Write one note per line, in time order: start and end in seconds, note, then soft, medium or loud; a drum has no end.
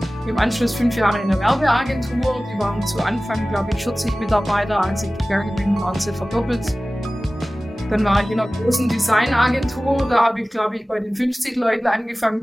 0.00 0.30 B1 medium
0.00 0.37 E3 medium
0.00 0.34 A3 medium
0.00 0.34 B3 medium
0.00 0.38 B3 medium
0.00 0.32 D4 medium
0.00 0.35 D4 medium
0.00 0.38 D4 medium
0.00 0.35 E4 medium
0.00 0.33 F#4 medium
0.00 0.34 A4 medium
0.00 0.38 A4 loud
0.00 0.35 B4 medium
0.00 0.19 D6 medium
0.00 snare loud
0.00 closed hi-hat loud
0.22 closed hi-hat soft
0.35 1.14 A1 loud
0.35 0.57 A2 medium
0.35 6.63 E3 medium
0.35 0.58 F#3 medium
0.35 10.17 A3 medium
0.35 3.67 C#4 medium
0.35 0.56 C#4 medium
0.35 3.29 E4 medium
0.35 3.30 F#4 medium
0.35 9.59 F#4 medium
0.35 3.31 B4 medium
0.35 kick loud
0.35 closed hi-hat medium
0.39 0.55 E4 medium
0.39 3.31 C#5 medium
0.56 0.72 F#3 soft
0.56 0.74 C#4 medium
0.56 0.74 E4 medium
0.60 closed hi-hat soft
0.73 1.10 A2 medium
0.73 1.11 F#3 medium
0.73 1.12 C#4 medium
0.73 1.12 E4 loud
0.73 closed hi-hat medium
1.11 1.47 A2 medium
1.11 1.48 F#3 medium
1.11 1.49 C#4 medium
1.11 1.49 E4 medium
1.11 1.31 C#6 loud
1.11 closed hi-hat medium
1.32 1.75 A1 medium
1.32 kick medium
1.32 closed hi-hat medium
1.48 1.69 A2 medium
1.48 1.70 F#3 medium
1.48 1.69 C#4 loud
1.48 1.68 E4 loud
1.48 snare loud
1.48 closed hi-hat medium
1.69 1.86 F#3 medium
1.69 1.87 C#4 medium
1.69 1.86 E4 medium
1.86 2.16 C#2 medium
1.86 2.06 A2 medium
1.86 2.07 F#3 medium
1.86 2.08 C#4 medium
1.86 2.07 E4 medium
1.86 closed hi-hat medium
2.06 2.60 F#3 soft
2.06 2.61 C#4 medium
2.06 2.61 E4 medium
2.06 closed hi-hat medium
2.23 2.53 A2 loud
2.23 2.43 A5 medium
2.23 kick loud
2.23 closed hi-hat loud
2.60 3.20 A1 medium
2.60 2.97 A2 medium
2.60 2.98 F#3 medium
2.60 2.98 C#4 medium
2.60 2.99 E4 medium
2.60 closed hi-hat medium
2.82 2.98 B5 medium
2.82 closed hi-hat medium
2.98 3.34 A2 medium
2.98 3.35 F#3 medium
2.98 3.35 C#4 medium
2.98 3.36 E4 loud
2.98 3.52 A5 medium
2.98 snare loud
2.98 closed hi-hat loud
3.17 closed hi-hat soft
3.34 3.64 F1 medium
3.34 3.55 A2 medium
3.34 3.56 F#3 medium
3.34 3.56 C#4 medium
3.34 3.54 E4 medium
3.34 closed hi-hat medium
3.55 3.71 F#3 soft
3.55 3.72 C#4 medium
3.55 3.71 E4 medium
3.55 closed hi-hat medium
3.68 5.51 E4 medium
3.68 5.52 G#4 medium
3.68 5.53 A4 medium
3.68 kick loud
3.68 closed hi-hat medium
3.72 4.18 F#1 loud
3.72 4.09 F#3 medium
3.72 6.65 F#3 medium
3.72 4.09 A3 medium
3.72 4.10 E4 loud
3.72 4.10 G#4 loud
3.72 5.54 C#5 loud
4.07 4.46 F#3 medium
4.07 4.46 A3 medium
4.07 4.28 C#6 medium
4.07 kick loud
4.07 closed hi-hat medium
4.12 4.47 E4 medium
4.12 4.47 G#4 medium
4.29 4.72 G#1 medium
4.29 kick medium
4.29 closed hi-hat medium
4.45 4.66 F#3 medium
4.45 4.67 A3 medium
4.45 4.67 E4 loud
4.45 4.66 G#4 loud
4.45 snare loud
4.45 closed hi-hat medium
4.67 4.82 A3 soft
4.67 4.83 E4 medium
4.67 4.83 G#4 medium
4.82 5.12 E1 medium
4.82 5.03 F#3 medium
4.82 5.03 A3 medium
4.82 5.03 E4 medium
4.82 5.02 G#4 medium
4.82 closed hi-hat medium
5.03 5.56 A3 soft
5.03 5.57 E4 soft
5.03 5.56 G#4 medium
5.03 closed hi-hat soft
5.20 5.49 F#1 loud
5.20 5.39 A5 medium
5.20 kick loud
5.20 closed hi-hat loud
5.54 5.87 G#1 medium
5.54 5.92 F#3 medium
5.54 5.92 A3 medium
5.54 6.66 E4 medium
5.54 6.67 G#4 medium
5.54 6.66 A4 soft
5.54 6.68 C#5 medium
5.54 kick medium
5.58 5.93 E4 medium
5.58 5.94 G#4 medium
5.58 closed hi-hat medium
5.76 6.12 C#6 medium
5.76 closed hi-hat medium
5.93 6.23 F#1 medium
5.93 6.28 F#3 medium
5.93 6.29 A3 medium
5.93 6.31 E4 medium
5.93 6.31 G#4 medium
5.93 snare loud
5.93 closed hi-hat medium
6.30 6.60 A#1 medium
6.30 6.50 F#3 medium
6.30 6.51 A3 medium
6.30 6.50 E4 medium
6.30 6.49 G#4 medium
6.30 closed hi-hat medium
6.51 6.66 A3 soft
6.51 6.68 E4 soft
6.51 6.67 G#4 soft
6.51 closed hi-hat medium
6.64 7.14 B1 loud
6.64 7.01 B2 medium
6.64 7.02 F#3 medium
6.64 7.03 A3 medium
6.64 9.58 D#4 medium
6.64 7.04 D#4 loud
6.64 9.59 F#4 medium
6.64 9.59 A4 medium
6.64 kick loud
6.68 9.61 D#3 medium
6.68 9.61 B3 medium
6.68 9.60 C#5 medium
6.68 closed hi-hat medium
7.02 7.40 B2 medium
7.02 7.40 F#3 medium
7.02 7.41 A3 medium
7.02 7.42 D#4 medium
7.02 7.24 D#6 medium
7.02 closed hi-hat medium
7.24 7.67 D#2 medium
7.24 kick medium
7.24 closed hi-hat medium
7.40 7.62 B2 medium
7.40 7.62 F#3 medium
7.40 7.60 A3 loud
7.40 7.58 D#4 medium
7.40 snare loud
7.40 closed hi-hat medium
7.60 7.77 F#3 medium
7.60 7.77 A3 medium
7.60 7.77 D#4 medium
7.60 closed hi-hat soft
7.76 8.17 B1 loud
7.76 7.98 B2 medium
7.76 7.99 F#3 medium
7.76 7.98 A3 medium
7.76 7.96 D#4 medium
7.76 closed hi-hat medium
7.97 8.52 F#3 medium
7.97 8.52 A3 medium
7.97 8.52 D#4 medium
7.97 closed hi-hat soft
8.15 8.45 B2 loud
8.15 8.36 B5 medium
8.15 kick loud
8.15 closed hi-hat loud
8.51 9.11 F#2 loud
8.51 8.87 B2 medium
8.51 8.88 F#3 medium
8.51 8.88 A3 medium
8.51 8.89 D#4 medium
8.51 closed hi-hat medium
8.74 8.89 C#6 medium
8.74 closed hi-hat medium
8.88 9.24 B2 medium
8.88 9.24 F#3 medium
8.88 9.25 A3 medium
8.88 9.27 D#4 loud
8.88 9.44 B5 medium
8.88 snare loud
8.88 closed hi-hat medium
9.25 9.56 D#2 medium
9.25 9.46 B2 medium
9.25 9.46 F#3 medium
9.25 9.47 A3 medium
9.25 9.45 D#4 medium
9.25 closed hi-hat medium
9.46 9.62 F#3 soft
9.46 9.63 A3 medium
9.46 9.63 D#4 medium
9.46 closed hi-hat medium
9.60 10.09 E2 loud
9.60 9.98 E3 medium
9.60 9.99 B3 medium
9.60 10.17 B3 medium
9.60 10.17 D4 medium
9.60 10.00 D4 medium
9.60 10.17 D4 medium
9.60 10.17 E4 medium
9.60 10.17 F#4 medium
9.60 10.17 A4 medium
9.60 10.01 A4 loud
9.60 kick loud
9.60 closed hi-hat medium
9.65 10.17 B4 medium
9.99 10.17 E3 medium
9.99 10.17 B3 medium
9.99 10.17 D4 medium
9.99 10.17 A4 medium
9.99 10.17 D6 medium
9.99 kick medium
9.99 closed hi-hat medium